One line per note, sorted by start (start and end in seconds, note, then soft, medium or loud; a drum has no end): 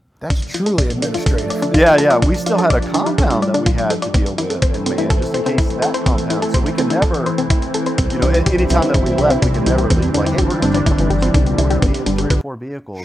0.30 4.10 F3 medium
0.30 2.20 A3 medium
0.30 0.41 D4 medium
0.30 4.10 D4 medium
0.30 kick loud
0.30 closed hi-hat medium
0.42 closed hi-hat soft
0.54 0.61 F4 medium
0.54 closed hi-hat medium
0.66 0.78 A4 medium
0.66 closed hi-hat soft
0.78 0.90 D5 medium
0.78 kick loud
0.78 closed hi-hat medium
0.90 closed hi-hat soft
1.02 1.14 D4 medium
1.02 closed hi-hat medium
1.14 1.26 F4 medium
1.14 closed hi-hat soft
1.26 1.37 A4 medium
1.26 kick loud
1.26 closed hi-hat medium
1.38 closed hi-hat soft
1.50 1.57 D5 medium
1.50 closed hi-hat soft
1.62 1.73 D4 loud
1.62 closed hi-hat soft
1.74 1.80 F4 medium
1.74 kick loud
1.74 closed hi-hat medium
1.86 closed hi-hat soft
1.98 2.10 A4 medium
1.98 closed hi-hat medium
2.10 2.22 D5 medium
2.10 closed hi-hat soft
2.22 4.12 G3 medium
2.22 2.33 D4 medium
2.22 kick loud
2.22 closed hi-hat medium
2.34 closed hi-hat soft
2.46 2.53 F4 medium
2.46 closed hi-hat medium
2.58 2.70 A4 medium
2.58 closed hi-hat soft
2.70 2.82 D5 medium
2.70 kick loud
2.70 closed hi-hat medium
2.82 closed hi-hat soft
2.94 3.06 D4 medium
2.94 closed hi-hat medium
3.06 3.18 F4 medium
3.06 closed hi-hat soft
3.18 3.29 A4 medium
3.18 kick loud
3.18 closed hi-hat medium
3.30 closed hi-hat soft
3.42 3.49 D5 medium
3.42 closed hi-hat soft
3.54 3.65 D4 loud
3.54 closed hi-hat soft
3.66 3.72 F4 medium
3.66 kick loud
3.66 closed hi-hat medium
3.78 closed hi-hat soft
3.90 4.02 A4 medium
3.90 closed hi-hat medium
4.02 4.14 D5 medium
4.02 closed hi-hat soft
4.14 11.78 E3 medium
4.14 7.95 A3 medium
4.14 4.25 C4 medium
4.14 11.78 C4 medium
4.14 kick loud
4.14 closed hi-hat medium
4.26 closed hi-hat soft
4.38 4.44 E4 medium
4.38 closed hi-hat medium
4.50 4.62 A4 medium
4.50 closed hi-hat soft
4.62 4.74 C5 medium
4.62 kick loud
4.62 closed hi-hat medium
4.74 closed hi-hat soft
4.86 4.98 C4 medium
4.86 closed hi-hat medium
4.98 5.10 E4 medium
4.98 closed hi-hat soft
5.10 5.21 A4 medium
5.10 kick loud
5.10 closed hi-hat medium
5.22 closed hi-hat soft
5.34 5.40 C5 medium
5.34 closed hi-hat soft
5.46 5.57 C4 loud
5.46 closed hi-hat soft
5.58 5.64 E4 medium
5.58 kick loud
5.58 closed hi-hat medium
5.70 closed hi-hat soft
5.82 5.94 A4 medium
5.82 closed hi-hat medium
5.94 6.06 C5 medium
5.94 closed hi-hat soft
6.06 6.17 C4 medium
6.06 kick loud
6.06 closed hi-hat medium
6.18 closed hi-hat soft
6.30 6.37 E4 medium
6.30 closed hi-hat medium
6.42 6.54 A4 medium
6.42 closed hi-hat soft
6.54 6.66 C5 medium
6.54 kick loud
6.54 closed hi-hat medium
6.66 closed hi-hat soft
6.78 6.90 C4 medium
6.78 closed hi-hat medium
6.90 7.02 E4 medium
6.90 closed hi-hat soft
7.02 7.13 A4 medium
7.02 kick loud
7.02 closed hi-hat medium
7.14 closed hi-hat soft
7.26 7.32 C5 medium
7.26 closed hi-hat soft
7.38 7.49 C4 loud
7.38 closed hi-hat soft
7.50 7.57 E4 medium
7.50 kick loud
7.50 closed hi-hat medium
7.62 closed hi-hat soft
7.74 7.86 A4 medium
7.74 closed hi-hat medium
7.86 7.98 C5 medium
7.86 closed hi-hat soft
7.98 8.08 C2 loud
7.98 12.41 D3 medium
7.98 12.41 G3 medium
7.98 8.09 C4 medium
7.98 9.88 E4 medium
7.98 kick loud
7.98 closed hi-hat medium
8.10 closed hi-hat soft
8.22 8.42 C2 medium
8.22 8.28 D4 medium
8.22 closed hi-hat medium
8.34 8.46 E4 medium
8.34 closed hi-hat soft
8.46 8.66 C2 medium
8.46 8.58 G4 medium
8.46 kick loud
8.46 closed hi-hat medium
8.58 closed hi-hat soft
8.70 8.80 C2 medium
8.70 8.82 C4 medium
8.70 closed hi-hat medium
8.82 8.94 D4 medium
8.82 closed hi-hat soft
8.94 9.04 G1 loud
8.94 9.05 E4 medium
8.94 kick loud
8.94 closed hi-hat medium
9.06 9.16 C2 medium
9.06 closed hi-hat soft
9.18 9.38 C2 medium
9.18 9.25 G4 medium
9.18 closed hi-hat soft
9.30 9.41 C4 loud
9.30 closed hi-hat soft
9.42 9.62 C2 medium
9.42 9.49 D4 medium
9.42 kick loud
9.42 closed hi-hat medium
9.54 closed hi-hat soft
9.66 9.86 C2 medium
9.66 9.78 E4 medium
9.66 closed hi-hat medium
9.78 9.90 G4 medium
9.78 closed hi-hat soft
9.90 10.10 E2 medium
9.90 10.01 C4 medium
9.90 11.80 D4 medium
9.90 kick loud
9.90 closed hi-hat medium
10.02 closed hi-hat soft
10.14 10.34 E2 medium
10.14 10.21 D4 medium
10.14 closed hi-hat medium
10.26 10.38 E4 medium
10.26 closed hi-hat soft
10.38 10.48 G1 medium
10.38 10.50 G4 medium
10.38 kick loud
10.38 closed hi-hat medium
10.50 closed hi-hat soft
10.62 10.82 G1 medium
10.62 10.74 C4 medium
10.62 closed hi-hat medium
10.74 10.86 D4 medium
10.74 closed hi-hat soft
10.86 10.96 G1 loud
10.86 10.97 E4 medium
10.86 kick loud
10.86 closed hi-hat medium
10.98 11.08 G1 medium
10.98 closed hi-hat soft
11.10 11.30 G1 medium
11.10 11.17 G4 medium
11.10 closed hi-hat soft
11.22 11.33 C4 loud
11.22 closed hi-hat soft
11.34 11.54 C2 medium
11.34 11.40 D4 medium
11.34 kick loud
11.34 closed hi-hat medium
11.46 closed hi-hat soft
11.58 11.78 C2 medium
11.58 11.70 E4 medium
11.58 closed hi-hat medium
11.70 11.82 G4 medium
11.70 closed hi-hat soft
11.82 11.92 G1 loud
11.82 12.41 B3 medium
11.82 11.93 B3 medium
11.82 kick loud
11.82 closed hi-hat medium
11.94 closed hi-hat soft
12.06 12.26 G1 medium
12.06 12.12 D4 medium
12.06 closed hi-hat medium
12.18 12.30 G4 medium
12.18 closed hi-hat soft
12.30 12.41 G1 medium
12.30 12.41 B4 medium
12.30 kick loud
12.30 closed hi-hat medium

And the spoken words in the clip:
That's truly administrative. Yeah, yeah, we still had a compound that we had to deal with and man, just in case that compound. So we could never you know, any time that we left, we could never leave like, hey, we're going to take the whole team and we're going to be in three or four vehicles.